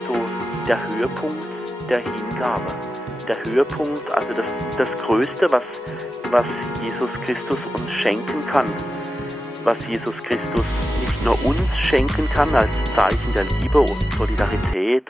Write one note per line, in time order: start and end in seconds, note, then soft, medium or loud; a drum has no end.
0.00 0.11 F#3 medium
0.00 2.39 F#3 medium
0.00 0.11 A#3 medium
0.00 0.12 F4 medium
0.00 2.39 F4 medium
0.00 0.12 G#4 medium
0.00 2.39 G#4 medium
0.00 2.39 A#4 medium
0.00 shaker soft
0.14 0.37 F#3 medium
0.14 0.37 A#3 medium
0.14 0.37 F4 medium
0.14 0.37 G#4 medium
0.14 shaker medium
0.28 shaker soft
0.28 shaker medium
0.39 2.03 F#3 medium
0.39 2.03 A#3 medium
0.39 2.03 F4 medium
0.39 2.04 G#4 medium
0.39 shaker medium
0.39 shaker soft
0.53 muted conga soft
0.53 high conga medium
0.53 shaker soft
0.65 muted conga soft
0.65 low conga medium
0.65 shaker medium
0.78 shaker medium
0.78 shaker soft
0.91 shaker soft
0.91 shaker medium
1.04 low conga medium
1.04 shaker soft
1.16 shaker medium
1.30 shaker soft
1.30 shaker medium
1.42 shaker soft
1.42 shaker medium
1.55 shaker soft
1.67 shaker medium
1.80 high conga medium
1.80 shaker soft
1.80 shaker medium
1.92 shaker soft
1.92 shaker medium
2.05 2.40 F#3 medium
2.05 2.40 A#3 medium
2.05 2.41 F4 medium
2.05 2.41 G#4 medium
2.05 shaker soft
2.18 shaker medium
2.31 high conga medium
2.31 shaker medium
2.31 shaker soft
2.43 4.18 F#3 medium
2.43 6.21 G#3 medium
2.43 4.18 B3 medium
2.43 4.19 D#4 medium
2.43 6.21 F#4 medium
2.43 4.19 G#4 medium
2.43 6.21 B4 medium
2.43 shaker medium
2.43 shaker soft
2.56 muted conga soft
2.56 high conga medium
2.56 shaker soft
2.68 muted conga medium
2.68 low conga medium
2.68 shaker medium
2.82 shaker medium
2.82 shaker soft
2.93 shaker medium
2.93 shaker soft
3.06 low conga medium
3.06 shaker soft
3.20 shaker medium
3.33 shaker medium
3.33 shaker soft
3.44 muted conga medium
3.44 shaker medium
3.44 shaker soft
3.59 shaker soft
3.70 muted conga medium
3.70 high conga medium
3.70 shaker medium
3.83 shaker medium
3.83 shaker soft
3.95 shaker medium
3.95 shaker soft
4.10 shaker soft
4.20 4.43 F#3 medium
4.20 4.43 B3 medium
4.20 4.44 D#4 medium
4.20 4.44 G#4 medium
4.20 shaker medium
4.35 shaker medium
4.35 shaker soft
4.45 6.21 F#3 medium
4.45 6.21 B3 medium
4.45 6.22 D#4 medium
4.45 6.22 G#4 medium
4.45 shaker medium
4.45 shaker soft
4.59 muted conga soft
4.59 high conga medium
4.59 shaker soft
4.72 muted conga medium
4.72 low conga medium
4.72 shaker medium
4.84 shaker medium
4.84 shaker soft
4.97 shaker medium
4.97 shaker soft
5.10 low conga medium
5.10 shaker soft
5.23 shaker medium
5.36 shaker medium
5.36 shaker soft
5.48 shaker medium
5.48 shaker soft
5.61 shaker soft
5.74 shaker medium
5.86 high conga soft
5.86 shaker medium
5.86 shaker soft
5.99 shaker medium
5.99 shaker soft
6.12 shaker soft
6.24 6.47 F#3 medium
6.24 8.51 F#3 medium
6.24 6.47 A#3 medium
6.24 10.53 F4 medium
6.24 6.47 F4 medium
6.24 10.52 G#4 medium
6.24 6.47 G#4 medium
6.24 8.51 A#4 medium
6.24 shaker medium
6.37 high conga medium
6.37 shaker medium
6.37 shaker soft
6.48 8.24 F#3 medium
6.48 8.25 A#3 medium
6.48 8.25 F4 medium
6.48 8.25 G#4 medium
6.48 shaker medium
6.48 shaker soft
6.62 muted conga medium
6.62 high conga medium
6.62 shaker soft
6.75 muted conga medium
6.75 low conga medium
6.75 shaker medium
6.89 shaker medium
6.89 shaker soft
7.00 shaker medium
7.00 shaker soft
7.14 low conga medium
7.14 shaker soft
7.26 shaker medium
7.40 shaker soft
7.40 shaker medium
7.51 muted conga medium
7.51 shaker medium
7.51 shaker soft
7.65 shaker soft
7.77 muted conga medium
7.77 high conga medium
7.77 shaker medium
7.90 shaker soft
7.90 shaker medium
8.03 shaker medium
8.03 shaker soft
8.16 shaker soft
8.28 8.50 F#3 medium
8.28 8.50 A#3 medium
8.28 8.51 F4 medium
8.28 8.51 G#4 medium
8.28 shaker medium
8.40 shaker medium
8.40 shaker soft
8.52 10.55 D#3 medium
8.52 10.28 F3 medium
8.52 10.28 C#4 medium
8.52 10.55 C#4 medium
8.52 10.29 D#4 medium
8.52 10.29 G#4 medium
8.52 shaker medium
8.52 shaker soft
8.66 muted conga soft
8.66 high conga medium
8.66 shaker soft
8.79 muted conga medium
8.79 low conga medium
8.79 shaker medium
8.92 shaker soft
8.92 shaker medium
9.04 shaker medium
9.04 shaker soft
9.18 low conga medium
9.18 shaker soft
9.30 shaker medium
9.43 shaker medium
9.43 shaker soft
9.55 shaker medium
9.55 shaker soft
9.68 shaker soft
9.80 low conga medium
9.80 shaker medium
9.93 high conga medium
9.93 shaker medium
9.93 shaker soft
10.05 shaker medium
10.05 shaker soft
10.18 shaker soft
10.20 shaker soft
10.31 10.54 F3 medium
10.31 10.54 C#4 medium
10.31 10.54 D#4 medium
10.31 10.54 G#4 medium
10.31 shaker medium
10.43 high conga medium
10.43 shaker medium
10.45 shaker soft
10.56 10.66 G#1 loud
10.56 12.32 F#3 medium
10.56 14.73 F#3 medium
10.56 14.34 G#3 medium
10.56 12.32 B3 medium
10.56 12.32 D#4 medium
10.56 12.33 G#4 medium
10.56 14.34 B5 medium
10.56 kick loud
10.56 closed hi-hat medium
10.56 crash loud
10.56 downlifter medium
10.56 shaker medium
10.56 shaker soft
10.69 closed hi-hat soft
10.69 muted conga medium
10.69 high conga medium
10.69 shaker soft
10.80 kick medium
10.80 open hi-hat loud
10.80 muted conga medium
10.80 low conga medium
10.80 shaker medium
10.95 muted fingered electric bass stroke soft
10.95 closed hi-hat medium
10.95 shaker medium
10.95 shaker soft
11.07 11.17 G#1 loud
11.07 kick loud
11.07 clap loud
11.07 closed hi-hat medium
11.07 shaker medium
11.07 shaker soft
11.20 closed hi-hat soft
11.20 low conga loud
11.20 shaker soft
11.33 muted fingered electric bass stroke soft
11.33 open hi-hat loud
11.33 shaker medium
11.45 11.59 G#1 medium
11.45 closed hi-hat medium
11.45 shaker medium
11.45 shaker soft
11.58 11.67 B1 medium
11.58 kick loud
11.58 closed hi-hat medium
11.58 muted conga medium
11.58 shaker medium
11.58 shaker soft
11.72 closed hi-hat soft
11.72 shaker soft
11.83 open hi-hat loud
11.83 muted conga medium
11.83 high conga medium
11.83 shaker medium
11.97 12.06 G#1 loud
11.97 closed hi-hat medium
11.97 shaker medium
11.97 shaker soft
12.09 12.18 G#2 loud
12.09 kick loud
12.09 clap loud
12.09 closed hi-hat medium
12.09 shaker medium
12.09 shaker soft
12.23 shaker soft
12.34 12.44 G#1 loud
12.34 12.57 F#3 medium
12.34 12.57 B3 medium
12.34 12.58 D#4 medium
12.34 12.58 G#4 medium
12.34 open hi-hat loud
12.34 shaker medium
12.48 12.56 G#1 medium
12.48 closed hi-hat medium
12.48 shaker medium
12.48 shaker soft
12.59 14.35 F#3 medium
12.59 14.35 B3 medium
12.59 14.35 D#4 medium
12.59 14.36 G#4 medium
12.59 kick loud
12.59 closed hi-hat medium
12.59 shaker medium
12.59 shaker soft
12.73 closed hi-hat soft
12.73 muted conga medium
12.73 high conga medium
12.73 shaker soft
12.85 open hi-hat loud
12.85 muted conga medium
12.85 low conga medium
12.85 shaker medium
12.98 muted fingered electric bass stroke soft
12.98 closed hi-hat medium
12.98 shaker medium
12.98 shaker soft
13.10 13.20 G#1 medium
13.10 kick loud
13.10 clap loud
13.10 closed hi-hat medium
13.10 shaker medium
13.10 shaker soft
13.23 closed hi-hat soft
13.23 low conga loud
13.23 shaker soft
13.36 muted fingered electric bass stroke soft
13.36 open hi-hat loud
13.36 shaker medium
13.50 13.62 G#1 medium
13.50 closed hi-hat medium
13.50 shaker medium
13.50 shaker soft
13.62 13.71 B1 medium
13.62 kick loud
13.62 closed hi-hat medium
13.62 shaker medium
13.62 shaker soft
13.75 closed hi-hat soft
13.75 shaker soft
13.87 open hi-hat loud
13.87 shaker medium
14.00 14.09 G#1 loud
14.00 closed hi-hat medium
14.00 shaker soft
14.00 shaker medium
14.12 14.22 G#2 loud
14.12 kick loud
14.12 clap loud
14.12 closed hi-hat medium
14.12 shaker soft
14.12 shaker medium
14.26 shaker soft
14.38 14.47 F#1 loud
14.38 14.60 F#3 medium
14.38 14.61 A#3 medium
14.38 14.61 F4 medium
14.38 14.61 G#4 medium
14.38 14.73 F5 medium
14.38 14.73 G#5 medium
14.38 14.73 A#5 medium
14.38 open hi-hat loud
14.38 shaker medium
14.51 14.60 F#1 medium
14.51 closed hi-hat medium
14.51 high conga medium
14.51 shaker medium
14.51 shaker soft
14.63 14.73 F#1 loud
14.63 14.73 F#3 medium
14.63 14.73 A#3 medium
14.63 14.73 F4 medium
14.63 14.73 G#4 medium
14.63 kick loud
14.63 closed hi-hat medium
14.63 shaker medium
14.63 shaker soft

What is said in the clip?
so der Höhepunkt der Hingabe. Der Höhepunkt, also das das Größte, was, was Jesus Christus uns schenken kann, was Jesus Christus nicht nur uns schenken kann als Zeichen der Liebe und Solidarität